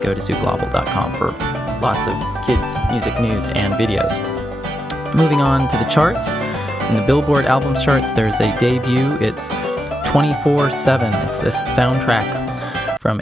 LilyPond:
<<
  \new Staff \with { instrumentName = "Resonator guitar played with a steel bar" } { \time 4/4 \key g \major \tempo 4 = 222 r2 r8 c''8 d''8 b'8 | c''8 e'8 a'8 d''8 e''8 g''8 b''8 a''8 | b''4. a''8 g''8 fis''8 e''8 ees''8 | d''8 g'8 c''8 e''8 d''8 e''8 d''8 b'8~ |
b'4 r4 b'8 d''8 g''8 b''8 | a''8 g''8 fis''8 e''8 fis''8 e''8 d''8 c''8 | b'8 c''8 d''8 d''4. r4 | d''8 e''8 fis''8 g''8 \tuplet 3/2 { fis''8 g''8 fis''8 } e''8 c''8 |
b'8 g'8 r4. a'8 b'8 cis''8 | d''8 e''8 fis''8 g''8 fis''8 a'8 d''8 fis''8 | g''8 fis''8 e''8 ees''8 d''8 g''8 r8 e''8 | d''8 fis''8 g''8 e''8 d''8 g'8 c''8 e''8 | }
  \new Staff \with { instrumentName = "Mandolin" } { \time 4/4 \key g \major r4 <b g' d'' g''>8 r4. <b g' d'' g''>8 r8 | r4 <a fis' d'' a''>8 r4. <a fis' d'' a''>8 r8 | r4 <b g' d'' g''>8 r4. <b g' d'' g''>8 r8 | r4 <c' g' d'' g''>8 r4. <c' g' d'' g''>8 r8 |
r4 <b g' d'' g''>8 r4. <b g' d'' g''>8 r8 | r4 <a fis' d'' a''>8 r4. <a fis' d'' a''>8 r8 | r4 <b g' d'' g''>8 r4. <b g' d'' g''>8 r8 | r4 <c' g' d'' g''>8 r4. <b g' d'' a''>8 r8 |
r4 <b g' d'' g''>8 r4. <b g' d'' g''>8 r8 | r4 <a fis' d'' a''>8 r4. <a fis' d'' a''>8 r8 | r4 <b g' d'' g''>8 r4. <b g' d'' g''>8 r8 | r4 <c' g' d'' g''>8 r4. <c' g' d'' g''>8 r8 | }
  \new Staff \with { instrumentName = "Five-string banjo" } { \time 4/4 \key g \major b8 d'8 g8 b8 g'8 d'8 g8 b8 | d'8 d'8 d'8 a8 d'8 a8 d'8 d'8 | d'8 g'8 d'8 g'8 g8 d'8 g8 d'8 | g8 c'8 d'8 g8 c'8 d'8 g'8 d'8 |
b8 d'8 g8 b8 g'8 d'8 g8 b8 | d'8 d'8 a8 d'8 d'8 d'8 a8 d'8 | g8 b8 d'8 g8 b8 d'8 g'8 d'8 | d'8 g'8 d'8 g'8 d'8 g'8 d'8 g'8 |
b8 g8 b8 g'8 b8 d'8 g8 b8 | d'8 d'8 d'8 d'8 d'8 d'8 a8 d8 | g8 d'8 g'8 b8 d'8 g8 d'8 g'8 | g8 d'8 c'8 d8 c'8 d'8 g'8 g8 | }
  \new Staff \with { instrumentName = "Steel-string acoustic guitar" } { \time 4/4 \key g \major << { r4 <d g b g'>8 <b g'>8 r2 | r4 <d a d' fis'>4 r4 <d a d' fis'>4 | r4 <d g b g'>4 r2 | r4 <g c' d' g'>8 <d' g'>8 r4 <g c' d' g'>4 |
r4 <d g b g'>4 r4 <d g b g'>4 | r4 <d a d' fis'>4 r4 <d a d' fis'>4 | r4 <d g b g'>4 r4 <d g b g'>4 | r4 <g c' d' g'>4 r4 <d g b g'>8 <b g'>8 |
r4 <d g b g'>4 r4 <d g b g'>8 <b g'>8 | r4 <d a d' fis'>4 r4 <d a d' fis'>4 | r4 <d g b g'>4 r4 <d g b g'>8 <b g'>8 | r4 <g c' d' g'>8 <d' g'>8 r2 | } \\ { g,2 b,4 c4 | d2 a,2 | g,2 a,4 b,4 | c2 g,2 |
g,2 d2 | d2 a,2 | g,2 d2 | c2 g,2 |
g,2 d2 | d2 a,2 | g,2 d2 | c2 b,4 a,4 | } >> }
  \new Staff \with { instrumentName = "Upright bass" } { \clef bass \time 4/4 \key g \major g,,4 a,,4 b,,4 c,4 | d,4 c,4 b,,4 a,,4 | g,,4 g,,4 a,,4 b,,4 | c,2 b,,4 a,,4 |
g,,2 d,2 | d,2 b,,4 a,,4 | g,,2 d,2 | c,2 g,,2 |
g,,2 d,2 | d,2 a,,2 | g,,4 g,,4 a,,4 b,,4 | c,4 c,4 b,,4 a,,4 | }
>>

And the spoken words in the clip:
go to zooglobal.com for lots of kids' music news and videos. Moving on to the charts. In the Billboard albums charts, there's a debut. It's 24 7. It's this soundtrack from